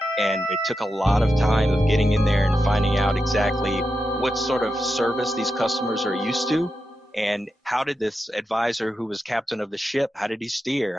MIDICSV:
0, 0, Header, 1, 3, 480
1, 0, Start_track
1, 0, Key_signature, 0, "minor"
1, 0, Tempo, 710900
1, 960, Tempo, 750000
1, 1440, Time_signature, 12, 3, 24, 8
1, 1440, Tempo, 764331
1, 5576, End_track
2, 0, Start_track
2, 0, Title_t, "Tonewheel organ"
2, 0, Program_c, 0, 16
2, 8, Note_on_c, 0, 76, 87
2, 463, Note_off_c, 0, 76, 0
2, 718, Note_on_c, 0, 50, 55
2, 721, Note_on_c, 0, 56, 49
2, 722, Note_on_c, 0, 60, 60
2, 1417, Note_off_c, 0, 50, 0
2, 1418, Note_off_c, 0, 56, 0
2, 1418, Note_off_c, 0, 60, 0
2, 1435, Note_on_c, 0, 68, 57
2, 1438, Note_on_c, 0, 60, 54
2, 1438, Note_on_c, 0, 61, 56
2, 1656, Note_off_c, 0, 60, 0
2, 1664, Note_on_c, 0, 60, 63
2, 1665, Note_on_c, 0, 59, 59
2, 1665, Note_on_c, 0, 67, 64
2, 1678, Note_off_c, 0, 68, 0
2, 1679, Note_off_c, 0, 61, 0
2, 4190, Note_off_c, 0, 60, 0
2, 4191, Note_off_c, 0, 59, 0
2, 4192, Note_off_c, 0, 67, 0
2, 5576, End_track
3, 0, Start_track
3, 0, Title_t, "Fingered electric bass"
3, 0, Program_c, 1, 33
3, 715, Note_on_c, 1, 34, 90
3, 1173, Note_off_c, 1, 34, 0
3, 1202, Note_on_c, 1, 32, 92
3, 1423, Note_off_c, 1, 32, 0
3, 1443, Note_on_c, 1, 33, 82
3, 3970, Note_off_c, 1, 33, 0
3, 5576, End_track
0, 0, End_of_file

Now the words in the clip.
And it took a lot of time of getting in there and finding out exactly what sort of service these customers are used to. And how did this advisor who was captain of the ship, how did he steer?